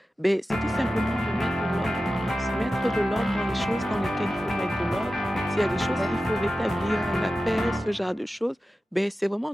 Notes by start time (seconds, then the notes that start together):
0.50 D1 D2 A2 D3 A3 F4, cajon bass
0.72 D1 D3 A3 F4, cajon slap
0.85 cajon bass
0.94 D1 A2 D3 A3 F4, cajon bass
1.07 cajon slap
1.16 E1 D3 A3 F4, cajon bass
1.38 F1 F2 C3 F3 A3 C4 F4, cajon bass
1.51 cajon bass
1.61 F1 F3 A3 C4 F4
1.73 cajon bass
1.83 F1 F2 C3 F3 A3 C4 F4, cajon bass
1.95 cajon slap
2.06 B1, cajon slap
2.16 cajon bass
2.28 C2 C3 G3 C4 E4 G4 C5, cajon bass
2.49 E4 G4 C5, cajon slap
2.53 C4
2.60 cajon bass
2.71 C2 C4 E4 G4, cajon bass, cajon slap
2.75 C5
2.82 cajon bass, cajon slap
2.93 C4 E4 G4 C5, cajon bass
3.16 C2, cajon bass
3.27 cajon bass
3.37 C2 C4 E4 G4 C5
3.49 cajon bass
3.58 F#1 C3 G3 C4 E4 G4, cajon bass, cajon slap
3.63 C5
3.71 cajon bass
3.81 G1 G2 D3 G3 B3 D4 G4, cajon slap
3.93 cajon bass
4.02 G1 G2 D3 G3 B3 D4, cajon bass
4.06 G4
4.25 G1 G3 B3 D4 G4, cajon slap
4.36 cajon bass
4.47 G1 G3 B3 D4 G4, cajon bass
4.59 cajon slap
4.69 D1 G3 B3 D4 G4, cajon bass
4.91 G1, cajon bass
5.03 cajon bass
5.13 G1 G3 B3 D4 G4
5.25 cajon bass
5.35 G1 G2 D3 G3 B3 D4 G4, cajon bass
5.47 cajon slap
5.57 F1 F2 C3 F3 A3 C4 F4, cajon slap
5.70 cajon bass
5.78 F1 F2 C3 F3 A3 C4 F4, cajon bass
6.01 F3 A3 C4 F4, cajon slap
6.14 cajon bass
6.23 F1 F3 A3 C4 F4, cajon bass, cajon slap
6.36 cajon bass, cajon slap
6.46 F3 A3 C4 F4, cajon bass
6.68 F1, cajon bass
6.80 cajon bass
6.90 F1 F3 A3 C4 F4
7.03 cajon bass
7.12 F1 F2 C3 F3 A3 C4 F4, cajon bass, cajon slap
7.24 cajon slap
7.36 F1, cajon bass
7.47 cajon bass
7.56 D1 D2 A2 D3 A3 F4, cajon bass, cajon slap